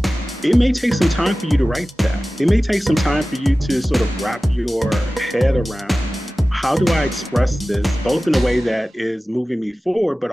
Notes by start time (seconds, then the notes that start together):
0.04 kick, snare, closed hi-hat
0.28 open hi-hat, tambourine
0.43 closed hi-hat, tambourine
0.53 kick, closed hi-hat
0.77 open hi-hat, tambourine
0.91 cross-stick, closed hi-hat, tambourine, high conga, low conga
1.02 kick, snare, closed hi-hat
1.26 cross-stick, open hi-hat
1.40 closed hi-hat, tambourine
1.51 kick, closed hi-hat
1.65 low conga
1.75 open hi-hat, tambourine
1.89 closed hi-hat, tambourine
1.99 kick, snare, closed hi-hat
2.13 high conga
2.23 open hi-hat, tambourine
2.38 closed hi-hat, tambourine
2.48 kick, closed hi-hat
2.73 open hi-hat, tambourine
2.86 cross-stick, closed hi-hat, tambourine, high conga, low conga
2.97 kick, snare, closed hi-hat, tambourine
3.22 open hi-hat, tambourine
3.35 closed hi-hat, tambourine
3.46 kick, closed hi-hat
3.60 low conga
3.70 open hi-hat, tambourine, high conga
3.84 kick, closed hi-hat, tambourine
3.94 kick, snare, closed hi-hat
4.19 open hi-hat, tambourine
4.33 closed hi-hat, tambourine
4.43 kick, closed hi-hat
4.68 open hi-hat, tambourine
4.81 cross-stick, closed hi-hat, tambourine, high conga, low conga
4.92 kick, snare, closed hi-hat
5.17 cross-stick, open hi-hat
5.30 closed hi-hat, tambourine
5.41 kick, closed hi-hat
5.55 low conga
5.64 open hi-hat, tambourine
5.79 closed hi-hat, tambourine
5.89 kick, snare, closed hi-hat, tambourine
6.03 high conga
6.14 open hi-hat, tambourine
6.28 closed hi-hat, tambourine
6.38 kick, closed hi-hat
6.63 open hi-hat, tambourine
6.77 cross-stick, closed hi-hat, tambourine, high conga, low conga
6.87 kick, snare, closed hi-hat, tambourine
7.11 open hi-hat, tambourine
7.25 closed hi-hat, tambourine
7.36 kick, closed hi-hat
7.51 low conga
7.60 open hi-hat, tambourine, high conga
7.74 kick, closed hi-hat
7.84 kick, snare, closed hi-hat, tambourine
8.09 open hi-hat, tambourine
8.23 closed hi-hat, tambourine
8.34 kick, snare, crash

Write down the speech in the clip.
it may take some time for you to write that. It may take some time for you to sort of wrap your head around how do I express this, both in a way that is moving me forward, but